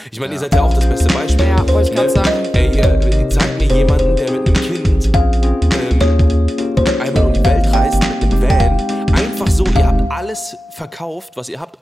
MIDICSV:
0, 0, Header, 1, 5, 480
1, 0, Start_track
1, 0, Key_signature, -4, "minor"
1, 0, Tempo, 576923
1, 436, Time_signature, 4, 2, 24, 8
1, 9759, End_track
2, 0, Start_track
2, 0, Title_t, "Kalimba"
2, 0, Program_c, 0, 108
2, 440, Note_on_c, 0, 77, 97
2, 1160, Note_on_c, 0, 73, 80
2, 1180, Note_off_c, 0, 77, 0
2, 1382, Note_off_c, 0, 73, 0
2, 1403, Note_on_c, 0, 72, 81
2, 1633, Note_off_c, 0, 72, 0
2, 1643, Note_on_c, 0, 72, 88
2, 1886, Note_on_c, 0, 75, 99
2, 1887, Note_off_c, 0, 72, 0
2, 2308, Note_off_c, 0, 75, 0
2, 2318, Note_on_c, 0, 75, 70
2, 2357, Note_off_c, 0, 75, 0
2, 2362, Note_on_c, 0, 73, 94
2, 3081, Note_on_c, 0, 72, 77
2, 3101, Note_off_c, 0, 73, 0
2, 3311, Note_off_c, 0, 72, 0
2, 3321, Note_on_c, 0, 72, 73
2, 4005, Note_off_c, 0, 72, 0
2, 4280, Note_on_c, 0, 77, 86
2, 4999, Note_on_c, 0, 73, 85
2, 5019, Note_off_c, 0, 77, 0
2, 5633, Note_on_c, 0, 72, 82
2, 5654, Note_off_c, 0, 73, 0
2, 5710, Note_off_c, 0, 72, 0
2, 5717, Note_on_c, 0, 73, 96
2, 5959, Note_on_c, 0, 75, 90
2, 5964, Note_off_c, 0, 73, 0
2, 6195, Note_on_c, 0, 77, 98
2, 6204, Note_off_c, 0, 75, 0
2, 6434, Note_on_c, 0, 79, 101
2, 6443, Note_off_c, 0, 77, 0
2, 7039, Note_off_c, 0, 79, 0
2, 7074, Note_on_c, 0, 79, 93
2, 7155, Note_on_c, 0, 77, 85
2, 7159, Note_off_c, 0, 79, 0
2, 7842, Note_off_c, 0, 77, 0
2, 8120, Note_on_c, 0, 77, 83
2, 8341, Note_off_c, 0, 77, 0
2, 9759, End_track
3, 0, Start_track
3, 0, Title_t, "Tine electric piano"
3, 0, Program_c, 1, 4
3, 432, Note_on_c, 1, 61, 68
3, 436, Note_on_c, 1, 65, 65
3, 439, Note_on_c, 1, 68, 61
3, 442, Note_on_c, 1, 72, 74
3, 573, Control_c, 1, 64, 127
3, 655, Note_off_c, 1, 61, 0
3, 657, Note_off_c, 1, 65, 0
3, 659, Note_off_c, 1, 68, 0
3, 660, Note_off_c, 1, 72, 0
3, 673, Note_on_c, 1, 61, 70
3, 676, Note_on_c, 1, 65, 64
3, 680, Note_on_c, 1, 68, 65
3, 683, Note_on_c, 1, 72, 81
3, 1145, Note_off_c, 1, 61, 0
3, 1148, Note_off_c, 1, 65, 0
3, 1151, Note_off_c, 1, 68, 0
3, 1155, Note_on_c, 1, 61, 81
3, 1158, Note_on_c, 1, 65, 73
3, 1160, Note_off_c, 1, 72, 0
3, 1161, Note_on_c, 1, 68, 69
3, 1165, Note_on_c, 1, 70, 88
3, 1166, Control_c, 1, 64, 0
3, 1303, Control_c, 1, 64, 127
3, 1598, Note_off_c, 1, 61, 0
3, 1600, Note_off_c, 1, 65, 0
3, 1601, Note_off_c, 1, 68, 0
3, 1603, Note_off_c, 1, 70, 0
3, 1634, Note_on_c, 1, 61, 68
3, 1637, Note_on_c, 1, 65, 61
3, 1641, Note_on_c, 1, 68, 60
3, 1642, Note_on_c, 1, 73, 76
3, 2115, Note_off_c, 1, 61, 0
3, 2115, Note_on_c, 1, 60, 76
3, 2116, Note_off_c, 1, 65, 0
3, 2118, Note_off_c, 1, 68, 0
3, 2119, Note_off_c, 1, 73, 0
3, 2119, Note_on_c, 1, 63, 76
3, 2121, Note_on_c, 1, 67, 68
3, 2125, Note_on_c, 1, 70, 85
3, 2127, Control_c, 1, 64, 0
3, 2249, Control_c, 1, 64, 127
3, 2558, Note_off_c, 1, 60, 0
3, 2560, Note_off_c, 1, 63, 0
3, 2561, Note_off_c, 1, 67, 0
3, 2563, Note_off_c, 1, 70, 0
3, 2592, Note_on_c, 1, 48, 71
3, 2595, Note_on_c, 1, 63, 64
3, 2598, Note_on_c, 1, 67, 63
3, 2601, Note_on_c, 1, 75, 78
3, 3066, Note_off_c, 1, 63, 0
3, 3070, Note_off_c, 1, 67, 0
3, 3073, Note_on_c, 1, 60, 80
3, 3074, Note_off_c, 1, 48, 0
3, 3075, Note_on_c, 1, 63, 77
3, 3079, Note_off_c, 1, 75, 0
3, 3080, Note_on_c, 1, 67, 71
3, 3083, Note_on_c, 1, 68, 85
3, 3088, Control_c, 1, 64, 0
3, 3210, Control_c, 1, 64, 127
3, 3517, Note_off_c, 1, 60, 0
3, 3518, Note_off_c, 1, 63, 0
3, 3520, Note_off_c, 1, 67, 0
3, 3522, Note_off_c, 1, 68, 0
3, 3554, Note_on_c, 1, 60, 72
3, 3558, Note_on_c, 1, 63, 63
3, 3561, Note_on_c, 1, 67, 62
3, 3564, Note_on_c, 1, 68, 78
3, 4219, Note_off_c, 1, 60, 0
3, 4220, Note_off_c, 1, 63, 0
3, 4222, Note_off_c, 1, 67, 0
3, 4224, Note_off_c, 1, 68, 0
3, 4273, Note_on_c, 1, 60, 70
3, 4276, Note_on_c, 1, 61, 64
3, 4280, Note_on_c, 1, 65, 60
3, 4283, Note_on_c, 1, 68, 78
3, 4287, Control_c, 1, 64, 0
3, 4428, Control_c, 1, 64, 127
3, 4496, Note_off_c, 1, 60, 0
3, 4497, Note_off_c, 1, 61, 0
3, 4499, Note_off_c, 1, 65, 0
3, 4501, Note_off_c, 1, 68, 0
3, 4513, Note_on_c, 1, 60, 71
3, 4517, Note_on_c, 1, 61, 69
3, 4520, Note_on_c, 1, 65, 69
3, 4523, Note_on_c, 1, 68, 75
3, 4987, Note_off_c, 1, 61, 0
3, 4991, Note_off_c, 1, 65, 0
3, 4994, Note_off_c, 1, 68, 0
3, 4995, Note_off_c, 1, 60, 0
3, 4995, Note_on_c, 1, 58, 78
3, 4997, Note_on_c, 1, 61, 66
3, 5000, Note_on_c, 1, 65, 70
3, 5004, Note_on_c, 1, 68, 86
3, 5008, Control_c, 1, 64, 0
3, 5132, Control_c, 1, 64, 127
3, 5438, Note_off_c, 1, 58, 0
3, 5439, Note_off_c, 1, 61, 0
3, 5441, Note_off_c, 1, 65, 0
3, 5443, Note_off_c, 1, 68, 0
3, 5474, Note_on_c, 1, 58, 72
3, 5477, Note_on_c, 1, 61, 68
3, 5480, Note_on_c, 1, 65, 65
3, 5484, Note_on_c, 1, 67, 78
3, 5941, Note_off_c, 1, 58, 0
3, 5951, Note_off_c, 1, 67, 0
3, 5951, Note_on_c, 1, 58, 74
3, 5955, Note_on_c, 1, 60, 77
3, 5957, Note_off_c, 1, 61, 0
3, 5958, Note_off_c, 1, 65, 0
3, 5959, Note_on_c, 1, 63, 71
3, 5961, Note_on_c, 1, 67, 85
3, 5968, Control_c, 1, 64, 0
3, 6137, Control_c, 1, 64, 127
3, 6396, Note_off_c, 1, 58, 0
3, 6398, Note_off_c, 1, 60, 0
3, 6400, Note_off_c, 1, 63, 0
3, 6401, Note_off_c, 1, 67, 0
3, 6434, Note_on_c, 1, 58, 70
3, 6437, Note_on_c, 1, 60, 66
3, 6441, Note_on_c, 1, 63, 59
3, 6444, Note_on_c, 1, 67, 81
3, 6909, Note_off_c, 1, 60, 0
3, 6913, Note_off_c, 1, 63, 0
3, 6915, Note_off_c, 1, 58, 0
3, 6916, Note_off_c, 1, 67, 0
3, 6916, Note_on_c, 1, 56, 77
3, 6919, Note_on_c, 1, 60, 66
3, 6923, Note_on_c, 1, 63, 67
3, 6926, Note_on_c, 1, 67, 91
3, 6928, Control_c, 1, 64, 0
3, 7085, Control_c, 1, 64, 127
3, 7358, Note_off_c, 1, 56, 0
3, 7360, Note_off_c, 1, 60, 0
3, 7362, Note_off_c, 1, 63, 0
3, 7364, Note_off_c, 1, 67, 0
3, 7397, Note_on_c, 1, 56, 72
3, 7400, Note_on_c, 1, 60, 59
3, 7403, Note_on_c, 1, 63, 61
3, 7407, Note_on_c, 1, 67, 79
3, 8060, Note_off_c, 1, 56, 0
3, 8062, Note_off_c, 1, 60, 0
3, 8063, Note_off_c, 1, 63, 0
3, 8065, Note_off_c, 1, 67, 0
3, 8120, Note_on_c, 1, 56, 76
3, 8120, Note_on_c, 1, 60, 69
3, 8120, Note_on_c, 1, 67, 81
3, 8121, Note_on_c, 1, 63, 68
3, 8126, Control_c, 1, 64, 0
3, 8341, Note_off_c, 1, 56, 0
3, 8341, Note_off_c, 1, 60, 0
3, 8342, Note_off_c, 1, 63, 0
3, 8342, Note_off_c, 1, 67, 0
3, 9759, End_track
4, 0, Start_track
4, 0, Title_t, "Analog synth bass"
4, 0, Program_c, 2, 38
4, 435, Note_on_c, 2, 34, 112
4, 760, Note_off_c, 2, 34, 0
4, 834, Note_on_c, 2, 39, 87
4, 901, Note_off_c, 2, 39, 0
4, 918, Note_on_c, 2, 37, 50
4, 981, Note_off_c, 2, 37, 0
4, 1075, Note_on_c, 2, 37, 89
4, 1142, Note_off_c, 2, 37, 0
4, 1157, Note_on_c, 2, 39, 92
4, 1548, Note_off_c, 2, 39, 0
4, 1794, Note_on_c, 2, 39, 100
4, 1861, Note_off_c, 2, 39, 0
4, 2115, Note_on_c, 2, 32, 99
4, 2244, Note_off_c, 2, 32, 0
4, 2276, Note_on_c, 2, 31, 79
4, 2342, Note_off_c, 2, 31, 0
4, 2355, Note_on_c, 2, 32, 112
4, 2680, Note_off_c, 2, 32, 0
4, 2753, Note_on_c, 2, 31, 87
4, 2820, Note_off_c, 2, 31, 0
4, 2836, Note_on_c, 2, 32, 49
4, 2899, Note_off_c, 2, 32, 0
4, 2994, Note_on_c, 2, 32, 88
4, 3061, Note_off_c, 2, 32, 0
4, 3077, Note_on_c, 2, 29, 98
4, 3468, Note_off_c, 2, 29, 0
4, 3716, Note_on_c, 2, 29, 88
4, 3782, Note_off_c, 2, 29, 0
4, 4037, Note_on_c, 2, 32, 101
4, 4165, Note_off_c, 2, 32, 0
4, 4193, Note_on_c, 2, 33, 84
4, 4261, Note_off_c, 2, 33, 0
4, 4276, Note_on_c, 2, 34, 111
4, 4601, Note_off_c, 2, 34, 0
4, 4674, Note_on_c, 2, 39, 102
4, 4741, Note_off_c, 2, 39, 0
4, 4757, Note_on_c, 2, 37, 47
4, 4820, Note_off_c, 2, 37, 0
4, 4917, Note_on_c, 2, 37, 89
4, 4983, Note_off_c, 2, 37, 0
4, 4998, Note_on_c, 2, 39, 105
4, 5389, Note_off_c, 2, 39, 0
4, 5635, Note_on_c, 2, 39, 92
4, 5702, Note_off_c, 2, 39, 0
4, 5956, Note_on_c, 2, 32, 100
4, 6085, Note_off_c, 2, 32, 0
4, 6116, Note_on_c, 2, 31, 95
4, 6183, Note_off_c, 2, 31, 0
4, 6197, Note_on_c, 2, 32, 113
4, 6521, Note_off_c, 2, 32, 0
4, 6597, Note_on_c, 2, 31, 88
4, 6663, Note_off_c, 2, 31, 0
4, 6680, Note_on_c, 2, 32, 47
4, 6742, Note_off_c, 2, 32, 0
4, 6837, Note_on_c, 2, 32, 92
4, 6903, Note_off_c, 2, 32, 0
4, 6918, Note_on_c, 2, 29, 100
4, 7309, Note_off_c, 2, 29, 0
4, 7555, Note_on_c, 2, 29, 93
4, 7622, Note_off_c, 2, 29, 0
4, 7877, Note_on_c, 2, 32, 103
4, 8005, Note_off_c, 2, 32, 0
4, 8037, Note_on_c, 2, 28, 87
4, 8103, Note_off_c, 2, 28, 0
4, 8118, Note_on_c, 2, 29, 111
4, 8340, Note_off_c, 2, 29, 0
4, 9759, End_track
5, 0, Start_track
5, 0, Title_t, "Drums"
5, 434, Note_on_c, 9, 42, 75
5, 435, Note_on_c, 9, 36, 101
5, 518, Note_off_c, 9, 36, 0
5, 518, Note_off_c, 9, 42, 0
5, 592, Note_on_c, 9, 42, 58
5, 674, Note_off_c, 9, 42, 0
5, 674, Note_on_c, 9, 42, 75
5, 757, Note_off_c, 9, 42, 0
5, 833, Note_on_c, 9, 42, 49
5, 912, Note_on_c, 9, 39, 94
5, 913, Note_on_c, 9, 38, 113
5, 915, Note_off_c, 9, 42, 0
5, 915, Note_on_c, 9, 42, 78
5, 995, Note_off_c, 9, 39, 0
5, 996, Note_off_c, 9, 38, 0
5, 998, Note_off_c, 9, 42, 0
5, 1073, Note_on_c, 9, 42, 49
5, 1153, Note_off_c, 9, 42, 0
5, 1153, Note_on_c, 9, 42, 56
5, 1156, Note_on_c, 9, 38, 64
5, 1237, Note_off_c, 9, 42, 0
5, 1239, Note_off_c, 9, 38, 0
5, 1312, Note_on_c, 9, 36, 85
5, 1312, Note_on_c, 9, 42, 51
5, 1395, Note_off_c, 9, 36, 0
5, 1396, Note_off_c, 9, 42, 0
5, 1396, Note_on_c, 9, 42, 76
5, 1480, Note_off_c, 9, 42, 0
5, 1551, Note_on_c, 9, 42, 45
5, 1634, Note_off_c, 9, 42, 0
5, 1635, Note_on_c, 9, 42, 70
5, 1718, Note_off_c, 9, 42, 0
5, 1792, Note_on_c, 9, 42, 50
5, 1793, Note_on_c, 9, 36, 77
5, 1871, Note_on_c, 9, 39, 89
5, 1872, Note_on_c, 9, 38, 101
5, 1873, Note_off_c, 9, 42, 0
5, 1873, Note_on_c, 9, 42, 71
5, 1876, Note_off_c, 9, 36, 0
5, 1954, Note_off_c, 9, 39, 0
5, 1955, Note_off_c, 9, 38, 0
5, 1957, Note_off_c, 9, 42, 0
5, 2034, Note_on_c, 9, 42, 47
5, 2115, Note_on_c, 9, 36, 90
5, 2116, Note_off_c, 9, 42, 0
5, 2116, Note_on_c, 9, 42, 64
5, 2198, Note_off_c, 9, 36, 0
5, 2199, Note_off_c, 9, 42, 0
5, 2273, Note_on_c, 9, 42, 53
5, 2355, Note_on_c, 9, 36, 102
5, 2356, Note_off_c, 9, 42, 0
5, 2356, Note_on_c, 9, 42, 71
5, 2438, Note_off_c, 9, 36, 0
5, 2439, Note_off_c, 9, 42, 0
5, 2513, Note_on_c, 9, 42, 52
5, 2595, Note_off_c, 9, 42, 0
5, 2595, Note_on_c, 9, 42, 71
5, 2678, Note_off_c, 9, 42, 0
5, 2753, Note_on_c, 9, 42, 52
5, 2833, Note_on_c, 9, 39, 96
5, 2834, Note_on_c, 9, 38, 115
5, 2836, Note_off_c, 9, 42, 0
5, 2836, Note_on_c, 9, 42, 79
5, 2916, Note_off_c, 9, 39, 0
5, 2917, Note_off_c, 9, 38, 0
5, 2919, Note_off_c, 9, 42, 0
5, 2994, Note_on_c, 9, 42, 51
5, 3075, Note_off_c, 9, 42, 0
5, 3075, Note_on_c, 9, 42, 56
5, 3158, Note_off_c, 9, 42, 0
5, 3233, Note_on_c, 9, 36, 80
5, 3235, Note_on_c, 9, 42, 53
5, 3316, Note_off_c, 9, 36, 0
5, 3318, Note_off_c, 9, 42, 0
5, 3319, Note_on_c, 9, 42, 68
5, 3403, Note_off_c, 9, 42, 0
5, 3472, Note_on_c, 9, 42, 45
5, 3555, Note_off_c, 9, 42, 0
5, 3556, Note_on_c, 9, 42, 73
5, 3640, Note_off_c, 9, 42, 0
5, 3713, Note_on_c, 9, 42, 54
5, 3714, Note_on_c, 9, 36, 78
5, 3792, Note_on_c, 9, 39, 80
5, 3793, Note_on_c, 9, 38, 101
5, 3794, Note_off_c, 9, 42, 0
5, 3794, Note_on_c, 9, 42, 64
5, 3797, Note_off_c, 9, 36, 0
5, 3875, Note_off_c, 9, 39, 0
5, 3876, Note_off_c, 9, 38, 0
5, 3877, Note_off_c, 9, 42, 0
5, 3955, Note_on_c, 9, 42, 49
5, 4035, Note_on_c, 9, 36, 88
5, 4037, Note_off_c, 9, 42, 0
5, 4037, Note_on_c, 9, 42, 68
5, 4119, Note_off_c, 9, 36, 0
5, 4120, Note_off_c, 9, 42, 0
5, 4194, Note_on_c, 9, 42, 61
5, 4276, Note_on_c, 9, 36, 116
5, 4277, Note_off_c, 9, 42, 0
5, 4278, Note_on_c, 9, 42, 72
5, 4359, Note_off_c, 9, 36, 0
5, 4361, Note_off_c, 9, 42, 0
5, 4435, Note_on_c, 9, 42, 57
5, 4517, Note_off_c, 9, 42, 0
5, 4517, Note_on_c, 9, 42, 73
5, 4600, Note_off_c, 9, 42, 0
5, 4676, Note_on_c, 9, 42, 53
5, 4756, Note_on_c, 9, 39, 87
5, 4757, Note_on_c, 9, 38, 115
5, 4758, Note_off_c, 9, 42, 0
5, 4758, Note_on_c, 9, 42, 77
5, 4839, Note_off_c, 9, 39, 0
5, 4840, Note_off_c, 9, 38, 0
5, 4841, Note_off_c, 9, 42, 0
5, 4916, Note_on_c, 9, 42, 52
5, 4996, Note_off_c, 9, 42, 0
5, 4996, Note_on_c, 9, 42, 54
5, 4998, Note_on_c, 9, 38, 70
5, 5079, Note_off_c, 9, 42, 0
5, 5082, Note_off_c, 9, 38, 0
5, 5153, Note_on_c, 9, 36, 82
5, 5156, Note_on_c, 9, 42, 47
5, 5237, Note_off_c, 9, 36, 0
5, 5239, Note_off_c, 9, 42, 0
5, 5241, Note_on_c, 9, 42, 70
5, 5324, Note_off_c, 9, 42, 0
5, 5394, Note_on_c, 9, 42, 48
5, 5477, Note_off_c, 9, 42, 0
5, 5477, Note_on_c, 9, 42, 69
5, 5561, Note_off_c, 9, 42, 0
5, 5634, Note_on_c, 9, 36, 84
5, 5635, Note_on_c, 9, 42, 54
5, 5713, Note_on_c, 9, 39, 89
5, 5714, Note_on_c, 9, 38, 106
5, 5715, Note_off_c, 9, 42, 0
5, 5715, Note_on_c, 9, 42, 67
5, 5718, Note_off_c, 9, 36, 0
5, 5796, Note_off_c, 9, 39, 0
5, 5797, Note_off_c, 9, 38, 0
5, 5798, Note_off_c, 9, 42, 0
5, 5876, Note_on_c, 9, 42, 48
5, 5955, Note_on_c, 9, 36, 89
5, 5957, Note_off_c, 9, 42, 0
5, 5957, Note_on_c, 9, 42, 70
5, 6038, Note_off_c, 9, 36, 0
5, 6040, Note_off_c, 9, 42, 0
5, 6113, Note_on_c, 9, 42, 54
5, 6196, Note_off_c, 9, 42, 0
5, 6196, Note_on_c, 9, 36, 99
5, 6196, Note_on_c, 9, 42, 75
5, 6279, Note_off_c, 9, 36, 0
5, 6279, Note_off_c, 9, 42, 0
5, 6353, Note_on_c, 9, 42, 55
5, 6435, Note_off_c, 9, 42, 0
5, 6435, Note_on_c, 9, 42, 72
5, 6518, Note_off_c, 9, 42, 0
5, 6593, Note_on_c, 9, 42, 48
5, 6673, Note_on_c, 9, 39, 91
5, 6674, Note_on_c, 9, 38, 113
5, 6676, Note_off_c, 9, 42, 0
5, 6676, Note_on_c, 9, 42, 76
5, 6756, Note_off_c, 9, 39, 0
5, 6757, Note_off_c, 9, 38, 0
5, 6759, Note_off_c, 9, 42, 0
5, 6833, Note_on_c, 9, 42, 52
5, 6914, Note_off_c, 9, 42, 0
5, 6914, Note_on_c, 9, 42, 54
5, 6997, Note_off_c, 9, 42, 0
5, 7072, Note_on_c, 9, 36, 80
5, 7073, Note_on_c, 9, 42, 46
5, 7156, Note_off_c, 9, 36, 0
5, 7156, Note_off_c, 9, 42, 0
5, 7157, Note_on_c, 9, 36, 88
5, 7157, Note_on_c, 9, 42, 73
5, 7240, Note_off_c, 9, 36, 0
5, 7240, Note_off_c, 9, 42, 0
5, 7311, Note_on_c, 9, 42, 46
5, 7394, Note_off_c, 9, 42, 0
5, 7396, Note_on_c, 9, 42, 72
5, 7479, Note_off_c, 9, 42, 0
5, 7554, Note_on_c, 9, 36, 78
5, 7554, Note_on_c, 9, 42, 54
5, 7632, Note_on_c, 9, 39, 87
5, 7633, Note_on_c, 9, 38, 110
5, 7634, Note_off_c, 9, 42, 0
5, 7634, Note_on_c, 9, 42, 66
5, 7638, Note_off_c, 9, 36, 0
5, 7715, Note_off_c, 9, 39, 0
5, 7716, Note_off_c, 9, 38, 0
5, 7717, Note_off_c, 9, 42, 0
5, 7796, Note_on_c, 9, 42, 52
5, 7876, Note_on_c, 9, 36, 92
5, 7877, Note_off_c, 9, 42, 0
5, 7877, Note_on_c, 9, 42, 73
5, 7959, Note_off_c, 9, 36, 0
5, 7960, Note_off_c, 9, 42, 0
5, 8034, Note_on_c, 9, 42, 61
5, 8035, Note_on_c, 9, 38, 67
5, 8117, Note_off_c, 9, 42, 0
5, 8117, Note_on_c, 9, 36, 96
5, 8117, Note_on_c, 9, 43, 101
5, 8118, Note_off_c, 9, 38, 0
5, 8200, Note_off_c, 9, 36, 0
5, 8200, Note_off_c, 9, 43, 0
5, 9759, End_track
0, 0, End_of_file